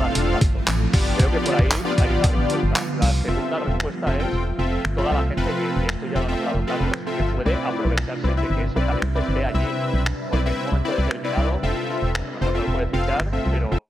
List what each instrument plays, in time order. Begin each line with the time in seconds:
Already playing: ambient pad D3 F3 A3 C4 F4, analog polysynth C4 D4 F4 A4 F5
0.15 fm bass E1, closed hi-hat
0.41 fm bass G1, kick, closed hi-hat
0.67 fm bass A1, clap, closed hi-hat, tambourine
0.93 fm bass G1, ambient pad D3 G3 B3, analog polysynth B3 D4 F4 G4 D5, kick, open hi-hat
1.19 fm bass G1, kick, closed hi-hat
1.46 closed hi-hat
1.59 fm bass G1, kick
1.72 clap, closed hi-hat, tambourine
1.84 analog polysynth B3 D4 F4 G4 D5
1.98 fm bass A1, analog polysynth B3 D4 F4 G4 D5, kick, closed hi-hat
2.24 kick, closed hi-hat
2.37 fm bass A1
2.50 closed hi-hat
2.63 fm bass G1
2.76 clap, closed hi-hat, tambourine
3.02 fm bass C2, open hi-hat
3.28 fm bass F1, ambient pad C3 F3 A3 F4 E5, analog polysynth C4 F4 A4 E5
3.67 fm bass E1
3.80 finger snap
4.06 fm bass F1, analog polysynth C4 F4 A4 E5
4.19 analog polysynth C4 F4 A4 G5
4.32 fm bass E1
4.58 fm bass F1, analog polysynth C4 F4 A4 E5
4.85 fm bass G1, finger snap
4.98 analog polysynth C4 F4 A4 E5
5.11 fm bass C2
5.37 fm bass F1, analog polysynth C4 F4 A4 B4, ambient pad D4
5.76 fm bass E1
5.89 finger snap
6.15 fm bass E1, analog polysynth C4 F4 A4 E5
6.28 analog polysynth C4 F4 A4 E5
6.54 fm bass F1
6.67 analog polysynth C4 F4 A4 B4
6.80 fm bass F1
6.94 finger snap
7.06 analog polysynth C4 F4 A4 E5
7.20 fm bass G1
7.45 fm bass C2, ambient pad G3 B4 E5, analog polysynth C4 E4 B4 D5
7.85 fm bass B1
7.98 finger snap
8.24 fm bass C2, analog polysynth C4 E4 B4 D5
8.37 analog polysynth C4 E4 B4 E5
8.50 fm bass G1
8.76 fm bass B1, analog polysynth C4 E4 B4 D5
9.02 fm bass C2, finger snap
9.15 analog polysynth C4 E4 B4 D5
9.28 fm bass G1
9.54 fm bass C2, analog polysynth C4 E4 B4 E5
9.93 fm bass B1
10.06 finger snap
10.32 fm bass B1, analog polysynth C4 E4 B4 D5
10.45 analog polysynth C4 E4 B4 E5
10.72 fm bass C2
10.85 analog polysynth C4 E4 B4 D5
10.98 fm bass C2
11.11 finger snap
11.24 analog polysynth C4 E4 B4 D5
11.37 fm bass C2
11.63 fm bass F1, ambient pad F3 A3 F4, analog polysynth C4 F4 A4 E5
12.02 fm bass E1
12.15 finger snap
12.41 fm bass F1, analog polysynth C4 F4 A4 C5
12.54 analog polysynth C4 F4 A4 E5
12.67 fm bass E1
12.93 fm bass F1, analog polysynth C4 F4 A4 F5
13.20 fm bass G1, finger snap
13.32 analog polysynth C4 F4 A4 E5
13.46 fm bass C2
13.71 fm bass F1, analog polysynth C4 F4 A4 E5